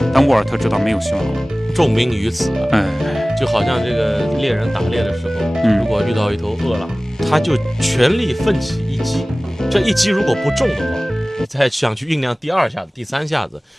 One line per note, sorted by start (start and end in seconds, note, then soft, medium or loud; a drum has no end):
0.00 0.24 E2 medium
0.00 0.21 C4 medium
0.00 0.21 E4 medium
0.00 0.06 A4 medium
0.00 0.21 B4 medium
0.00 low conga medium
0.00 short guiro medium
0.15 0.31 D5 medium
0.15 low conga loud
0.15 low timbale medium
0.15 short guiro medium
0.30 0.78 A1 medium
0.30 0.45 C5 medium
0.30 high conga soft
0.30 high timbale medium
0.30 long guiro medium
0.46 0.75 C5 medium
0.59 0.81 C4 medium
0.59 0.81 E4 medium
0.59 0.81 A4 medium
0.59 high conga medium
0.59 high timbale medium
0.59 short guiro medium
0.74 1.03 E5 medium
0.74 high timbale medium
0.74 short guiro medium
0.89 1.14 E2 medium
0.89 high conga soft
0.89 high timbale medium
0.89 long guiro medium
1.06 1.21 D5 medium
1.20 1.44 C2 medium
1.20 1.41 C4 medium
1.20 1.41 E4 medium
1.20 1.41 A4 medium
1.20 1.34 C5 medium
1.20 high conga medium
1.20 high timbale medium
1.20 low timbale medium
1.20 short guiro medium
1.35 1.41 C5 medium
1.35 high timbale medium
1.35 short guiro medium
1.50 1.98 A1 medium
1.50 2.40 A4 medium
1.50 high conga soft
1.50 high timbale medium
1.50 long guiro medium
1.79 2.01 C4 medium
1.79 2.01 E4 medium
1.79 2.01 A4 medium
1.79 high conga medium
1.79 high timbale medium
1.79 short guiro medium
1.95 high timbale medium
1.95 short guiro medium
2.09 2.34 E2 medium
2.09 high timbale medium
2.09 long guiro medium
2.39 2.63 C2 medium
2.39 2.61 C4 medium
2.39 2.61 E4 medium
2.39 2.61 A4 medium
2.39 2.54 A4 medium
2.39 high conga medium
2.39 high timbale medium
2.39 low timbale medium
2.39 short guiro medium
2.55 2.71 D5 medium
2.55 high timbale medium
2.55 short guiro medium
2.69 3.18 D2 loud
2.69 2.85 C5 medium
2.69 high conga soft
2.69 high timbale medium
2.69 long guiro medium
2.86 3.01 C5 medium
3.00 3.21 D4 medium
3.00 3.21 F4 medium
3.00 3.21 A4 medium
3.00 3.15 D5 medium
3.00 high conga medium
3.00 high timbale medium
3.00 short guiro medium
3.15 3.45 E5 loud
3.15 high timbale medium
3.15 short guiro medium
3.30 3.54 A1 medium
3.30 high conga soft
3.30 high timbale medium
3.30 long guiro medium
3.46 3.59 D5 medium
3.59 3.84 F2 medium
3.59 3.80 D4 medium
3.59 3.81 F4 medium
3.59 3.81 A4 medium
3.59 3.76 F5 loud
3.59 high conga medium
3.59 high timbale medium
3.59 low timbale medium
3.59 short guiro medium
3.75 3.81 E5 medium
3.75 high timbale medium
3.75 short guiro medium
3.89 4.38 D2 medium
3.89 4.65 D5 medium
3.89 high conga soft
3.89 high timbale medium
3.89 long guiro medium
4.19 4.40 D4 medium
4.19 4.41 F4 medium
4.19 4.41 A4 medium
4.19 high conga medium
4.19 high timbale medium
4.19 short guiro medium
4.34 high timbale medium
4.34 short guiro medium
4.49 4.73 A1 medium
4.49 high conga soft
4.49 low timbale medium
4.49 long guiro medium
4.64 4.80 C5 medium
4.64 high conga medium
4.64 high timbale medium
4.79 5.04 F2 medium
4.79 5.00 D4 medium
4.79 5.01 F4 medium
4.79 5.01 A4 medium
4.79 4.95 A4 medium
4.79 low conga medium
4.79 low timbale medium
4.79 short guiro medium
4.94 5.11 D5 medium
4.94 low conga medium
4.94 low timbale medium
4.94 short guiro medium
5.09 5.58 E2 medium
5.09 5.16 B4 medium
5.09 high conga soft
5.09 high timbale medium
5.09 long guiro medium
5.26 5.39 B4 medium
5.39 5.61 B3 medium
5.39 5.61 E4 medium
5.39 5.61 G#4 medium
5.39 5.46 D5 medium
5.39 high conga medium
5.39 high timbale medium
5.39 short guiro medium
5.55 5.85 E5 loud
5.55 high timbale medium
5.55 short guiro medium
5.69 5.94 B1 medium
5.69 high conga soft
5.69 high timbale medium
5.69 long guiro medium
5.85 6.00 D5 medium
5.99 6.24 G#2 medium
5.99 6.20 B3 medium
5.99 6.21 E4 medium
5.99 6.21 G#4 medium
5.99 6.14 B4 medium
5.99 high conga medium
5.99 high timbale medium
5.99 short guiro medium
6.14 6.30 B4 medium
6.14 high timbale medium
6.14 short guiro medium
6.29 6.77 E2 medium
6.29 7.19 G#4 medium
6.29 high conga soft
6.29 high timbale medium
6.29 long guiro medium
6.59 6.80 B3 medium
6.59 6.81 E4 medium
6.59 6.81 B4 medium
6.59 high conga medium
6.59 high timbale medium
6.59 short guiro medium
6.74 high timbale medium
6.74 short guiro medium
6.89 7.14 B1 medium
6.89 high conga soft
6.89 high timbale medium
6.89 long guiro medium
7.19 7.44 G#2 medium
7.19 7.41 B3 medium
7.19 7.41 E4 medium
7.19 7.35 G#4 medium
7.19 7.41 G#4 medium
7.19 high conga medium
7.19 high timbale medium
7.19 low timbale medium
7.19 short guiro medium
7.34 7.40 D5 medium
7.34 high timbale medium
7.34 short guiro medium
7.49 7.98 A1 loud
7.49 7.64 C5 medium
7.49 high conga soft
7.49 high timbale medium
7.49 long guiro medium
7.65 7.70 C5 medium
7.79 8.00 C4 medium
7.79 8.00 E4 medium
7.79 8.01 A4 medium
7.79 7.94 A4 medium
7.79 high conga medium
7.79 high timbale medium
7.79 short guiro medium
7.95 8.00 G4 medium
7.95 high timbale medium
7.95 short guiro medium
8.10 8.34 E2 medium
8.10 9.56 A4 medium
8.10 high conga soft
8.10 high timbale medium
8.10 long guiro medium
8.39 8.64 C2 medium
8.39 8.60 C4 medium
8.39 8.60 E4 medium
8.39 8.61 A4 medium
8.39 high conga medium
8.39 high timbale medium
8.39 short guiro medium
8.55 high timbale medium
8.55 short guiro medium
8.70 9.18 A1 medium
8.70 high conga medium
8.70 high timbale medium
8.70 long guiro medium
8.99 9.20 C4 medium
8.99 9.21 E4 medium
8.99 9.21 A4 medium
8.99 high timbale medium
8.99 short guiro medium
9.14 high timbale medium
9.14 short guiro medium
9.29 9.53 E2 medium
9.29 low conga medium
9.29 high timbale medium
9.29 long guiro medium
9.44 low timbale medium
9.59 9.84 C2 medium
9.59 9.80 C4 medium
9.59 9.81 E4 medium
9.59 9.76 A4 medium
9.59 9.81 B4 medium
9.59 low timbale medium
9.59 short guiro medium
9.74 9.91 D5 medium
9.74 low conga medium
9.74 low timbale medium
9.74 short guiro medium
9.89 10.01 A1 loud
9.89 10.04 C5 medium
9.89 high conga soft
9.89 long guiro medium
10.04 10.36 C5 medium
10.19 10.40 C4 medium
10.19 10.40 E4 medium
10.19 10.41 A4 medium
10.19 high conga medium
10.19 short guiro medium
10.34 10.64 E5 loud
10.34 short guiro medium
10.49 10.73 C2 medium
10.49 high conga soft
10.49 long guiro medium
10.64 10.78 D5 medium
10.79 10.92 E2 medium
10.79 11.00 C4 medium
10.79 11.01 E4 medium
10.79 11.01 A4 medium
10.79 10.93 C5 medium
10.79 high conga medium
10.79 short guiro medium
10.94 11.11 C5 medium
10.94 short guiro medium
11.09 11.22 A1 loud
11.09 11.46 A4 medium
11.09 high conga soft
11.09 long guiro medium
11.39 11.46 C4 medium
11.39 11.46 E4 medium
11.39 11.46 A4 medium
11.39 high conga medium
11.39 short guiro medium